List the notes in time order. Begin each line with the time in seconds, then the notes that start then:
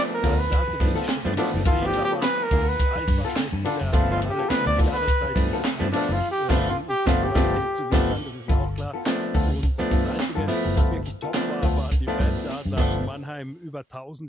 Already playing: F3 A3 B3 D4
0.11 A#4, muted hollow-body jazz guitar stroke
0.23 D2 B3 F4 A4, kick, open hi-hat, ride bell
0.39 B4, muted hollow-body jazz guitar stroke
0.52 muted hollow-body jazz guitar stroke, kick, hi-hat pedal, ride bell
0.68 muted hollow-body jazz guitar stroke, muted fingered electric bass stroke
0.80 G2 F3 A3 B3 D4, kick, open hi-hat, ride bell
0.96 B3 F4 A4
1.09 snare, clap, hi-hat pedal, ride bell
1.25 G2 F3 A3 B3 D4, muted hollow-body jazz guitar stroke
1.37 F3 A3 B3 D4 F4 A4, open hi-hat, ride bell
1.54 F#1, muted hollow-body jazz guitar stroke
1.65 G1 B3 F4 A4, kick, hi-hat pedal, ride bell
1.81 F3 A3 B3 D4 G4, muted hollow-body jazz guitar stroke
1.93 muted hollow-body jazz guitar stroke, ride bell
2.04 G4
2.11 B3 F4 A4
2.22 B4, snare, clap, ride bell
2.40 A#4, muted hollow-body jazz guitar stroke
2.51 D2 B3 F4 A4, kick, open hi-hat, ride bell
2.68 B4, muted hollow-body jazz guitar stroke
2.80 muted hollow-body jazz guitar stroke, kick, hi-hat pedal, ride bell
2.96 muted fingered electric bass stroke, muted hollow-body jazz guitar stroke
3.08 G2, kick, open hi-hat, ride bell
3.25 B3 F4 A4
3.36 muted hollow-body jazz guitar stroke, snare, clap, hi-hat pedal, ride bell
3.53 G2, muted hollow-body jazz guitar stroke
3.65 B3 D4 F4 A4, open hi-hat, ride bell
3.81 F#1, muted hollow-body jazz guitar stroke
3.92 G1 F3 A3 B3 D4 F4 A4, kick, hi-hat pedal, ride bell
4.10 F4, muted hollow-body jazz guitar stroke
4.22 muted hollow-body jazz guitar stroke, ride bell
4.29 G4
4.39 B3 F4 A4
4.49 F3 A3 B3 D4 B4, muted fingered electric bass stroke, snare, clap, ride bell
4.66 D2 D5, muted hollow-body jazz guitar stroke
4.78 B3 F4 A4, kick, open hi-hat, ride bell
4.93 B4, muted hollow-body jazz guitar stroke
5.08 muted hollow-body jazz guitar stroke, kick, hi-hat pedal, ride bell
5.23 muted fingered electric bass stroke, muted hollow-body jazz guitar stroke
5.35 G2 F3 A3 B3 D4, kick, open hi-hat, ride bell
5.53 B3 F4 A4
5.64 snare, clap, hi-hat pedal, ride bell
5.79 G2 F3 A3 B3 D4, muted hollow-body jazz guitar stroke
5.92 F3 A3 B3 D4 F4 A4, open hi-hat, ride bell
6.09 F#1 F4
6.31 G4
6.49 G1 F3 A3 B3 D4 F4 A4, kick, snare, crash
6.69 F4
6.89 G4
7.06 G1 F3 A3 B3 D4 F4 A4, kick, snare
7.23 G4
7.35 G1 F3 A3 B3 D4 F4 A4, kick, snare
7.91 G1 F3 A3 B3 D4 F4 A4, kick, snare, crash
8.48 G1 B3 F4 A4, kick, closed hi-hat
8.78 muted hollow-body jazz guitar stroke, closed hi-hat
8.93 B3 F4 A4
9.06 F3 A3 B3 D4, muted hollow-body jazz guitar stroke, snare, clap, closed hi-hat
9.22 muted hollow-body jazz guitar stroke
9.34 D2 B3 F4 A4, kick, open hi-hat
9.50 muted hollow-body jazz guitar stroke
9.62 muted hollow-body jazz guitar stroke, kick, closed hi-hat
9.78 F3 A3 B3 D4, muted hollow-body jazz guitar stroke, muted fingered electric bass stroke
9.91 G2 B3 F4 A4, kick, open hi-hat
10.06 B3 F4 A4
10.20 muted hollow-body jazz guitar stroke, snare, clap, closed hi-hat
10.35 G2 B3 F4 A4
10.47 F3 A3 B3 E4, muted hollow-body jazz guitar stroke, open hi-hat
10.64 F#1, muted hollow-body jazz guitar stroke
10.76 G1 B3 F4 A4, kick, closed hi-hat
10.93 muted hollow-body jazz guitar stroke
11.06 muted hollow-body jazz guitar stroke, closed hi-hat
11.22 B3 F4 A4
11.34 F3 A3 B3 D4, muted hollow-body jazz guitar stroke, snare, clap, closed hi-hat
11.51 muted hollow-body jazz guitar stroke
11.62 D2 B3 F4 A4, kick, open hi-hat
11.80 muted hollow-body jazz guitar stroke
11.92 muted hollow-body jazz guitar stroke, kick, closed hi-hat
12.07 F3 A3 B3 D4 F4 A4, muted fingered electric bass stroke
12.20 G2, muted hollow-body jazz guitar stroke, kick, open hi-hat
12.37 muted hollow-body jazz guitar stroke
12.48 muted hollow-body jazz guitar stroke, snare
12.65 G2
12.77 G1 F3 A3 B3 D4 F4 A4, kick, crash